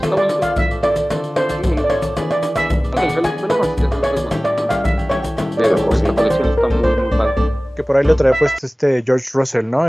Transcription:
Already playing: steel pan C5
0.02 nylon-string guitar D3 C4 F4 A4, cavaquinho F4 A4 C5 D5, pandeiro, tamborim, shaker, surdo
0.17 steel pan D5, pandeiro, tamborim, shaker
0.29 pandeiro, shaker
0.42 nylon-string guitar C4 F4 A4, cavaquinho F4 A4 C5 D5, steel pan F5, pandeiro, tamborim, shaker, surdo
0.56 nylon-string guitar A2, steel pan E5, pandeiro, shaker, surdo
0.71 cavaquinho A4 C5 D5, pandeiro, shaker
0.82 nylon-string guitar C4 F4 A4, cavaquinho F4 A4 C5 D5, steel pan D5, pandeiro, tamborim
0.95 cavaquinho A4 C5 D5, pandeiro, shaker, surdo
1.10 nylon-string guitar D3 C4 F4 A4, cavaquinho F4 A4 C5 D5, pandeiro, tamborim, shaker, surdo
1.24 pandeiro, shaker
1.36 nylon-string guitar C4 F4 A4, cavaquinho F4 A4 C5 D5, steel pan C5, pandeiro, tamborim
1.49 cavaquinho F4 A4 C5 D5, pandeiro, shaker, surdo
1.63 nylon-string guitar A2, cavaquinho F4 A4 C5 D5, pandeiro, shaker, surdo
1.77 nylon-string guitar C4 F4 A4, cavaquinho A4 C5 D5, pandeiro, tamborim, shaker
1.84 steel pan D5
1.90 cavaquinho F4 A4 C5 D5, steel pan C#5, pandeiro, tamborim
2.02 cavaquinho A4 C5 D5, pandeiro, shaker, surdo
2.17 nylon-string guitar E3 B3 D4 G#4, cavaquinho E4 G#4 B4 D5, pandeiro, tamborim, shaker, surdo
2.31 steel pan D5, pandeiro, tamborim, shaker
2.43 pandeiro, shaker
2.56 nylon-string guitar B3 D4 G#4, cavaquinho E4 G#4 B4 D5, steel pan E5, pandeiro, tamborim, shaker, surdo
2.70 nylon-string guitar B2, pandeiro, shaker, surdo
2.84 cavaquinho G#4 B4 D5, pandeiro, shaker
2.96 nylon-string guitar B3 D4 G#4, cavaquinho E4 G#4 B4 D5, steel pan F#5, pandeiro, tamborim
3.09 cavaquinho G#4 B4 D5, pandeiro, shaker, surdo
3.24 nylon-string guitar E3 B3 D4 G#4, cavaquinho E4 G#4 B4 D5, steel pan G#5, pandeiro, tamborim, shaker, surdo
3.38 pandeiro, shaker
3.50 nylon-string guitar B3 D4 G#4, cavaquinho E4 G#4 B4 D5, steel pan B4, pandeiro, tamborim
3.63 cavaquinho E4 G#4 B4 D5, pandeiro, shaker, surdo
3.77 nylon-string guitar B2, cavaquinho E4 G#4 B4 D5, pandeiro, shaker, surdo
3.91 nylon-string guitar B3 D4 G#4, cavaquinho G#4 B4 D5, pandeiro, tamborim, shaker
4.03 cavaquinho E4 G#4 B4 D5, steel pan C#5, pandeiro, tamborim
4.16 cavaquinho G#4 B4 D5, pandeiro, shaker, surdo
4.31 nylon-string guitar A2 G3 C#4 E4, cavaquinho G4 A4 C#5 G5, pandeiro, tamborim, shaker, surdo
4.45 steel pan D5, pandeiro, tamborim, shaker
4.58 pandeiro
4.69 nylon-string guitar G3 C#4 E4, cavaquinho G4 A4 C#5 G5, steel pan F5, pandeiro, tamborim, shaker, surdo
4.84 nylon-string guitar E3, steel pan E5, pandeiro, shaker, surdo
4.98 cavaquinho A4 C#5 G5, pandeiro, shaker
5.09 nylon-string guitar G3 C#4 E4, cavaquinho G4 A4 C#5 G5, steel pan C#5, pandeiro, tamborim
5.22 cavaquinho A4 C#5 G5, pandeiro, shaker, surdo
5.37 nylon-string guitar A2 G3 C#4 E4, cavaquinho G4 A4 C#5 G5, pandeiro, tamborim, shaker, surdo
5.52 pandeiro, shaker
5.57 steel pan D5
5.63 nylon-string guitar G3 C#4 E4, cavaquinho G4 A4 C#5 G5, steel pan C#5, pandeiro, tamborim, shaker
5.76 cavaquinho G4 A4 C#5 G5, pandeiro, shaker, surdo
5.91 nylon-string guitar E3, cavaquinho G4 A4 C#5 G5, pandeiro, shaker, surdo
6.04 nylon-string guitar G3 C#4 E4, cavaquinho A4 C#5 G5, pandeiro, tamborim, shaker
6.16 cavaquinho G4 A4 C#5 G5, steel pan D5, pandeiro, tamborim, shaker
6.30 cavaquinho A4 C#5 G5, steel pan C5, pandeiro, shaker, surdo
6.44 nylon-string guitar A3 C4 D4, cavaquinho A4 C5 D5, surdo
6.58 steel pan A#4
6.70 nylon-string guitar A3 C4 D4, cavaquinho A4 C5 D5, surdo
6.83 nylon-string guitar A3 C4 D4, cavaquinho A4 C5 D5, steel pan C5, surdo
6.98 steel pan C5
7.11 nylon-string guitar A3 C4 D4, cavaquinho A4 C5 D5, surdo
7.24 steel pan D5
7.36 nylon-string guitar A3 C4 D4, cavaquinho A4 C5 D5, surdo
8.04 nylon-string guitar A3 C4 D4, cavaquinho A4 C5 D5, surdo
8.32 steel pan E5
8.46 steel pan E5

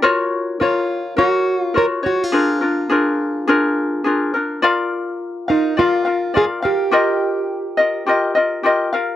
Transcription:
0.02 ukulele F4 F#4 A#4 C#5
0.60 ukulele F4 A#4 C#5, steel-string acoustic guitar F4
1.17 ukulele F#4 A#4 C#5, steel-string acoustic guitar F#4
1.61 steel-string acoustic guitar F4
1.74 ukulele F4 F#4 A#4 C#5, steel-string acoustic guitar A#4
2.03 ukulele F4 F#4 C#5, steel-string acoustic guitar F#4
2.24 steel-string acoustic guitar F4
2.32 ukulele D4 F4 G#4 A#4
2.61 ukulele D4 F4 A#4
2.90 ukulele D4 F4 G#4 A#4
3.47 ukulele D4 F4 G#4 A#4
4.04 ukulele D4 F4 G#4 A#4
4.34 ukulele D4 F4 A#4
4.62 ukulele F4 A#4 D5 F5
5.48 steel-string acoustic guitar D#4, ukulele F4 A#4 F5
5.77 ukulele F4 A#4 D5 F5, steel-string acoustic guitar F4
6.05 ukulele F4 A#4 F5
6.34 ukulele F4 A#4 D5 F5, steel-string acoustic guitar G#4
6.62 ukulele F4 A#4 F5, steel-string acoustic guitar G4
6.91 ukulele F4 G4 A#4 D#5
7.77 ukulele F4 A#4 D#5
8.06 ukulele F4 G4 A#4 D#5
8.35 ukulele F4 A#4 D#5
8.63 ukulele F4 G4 A#4 D#5
8.93 ukulele F4 A#4 F5

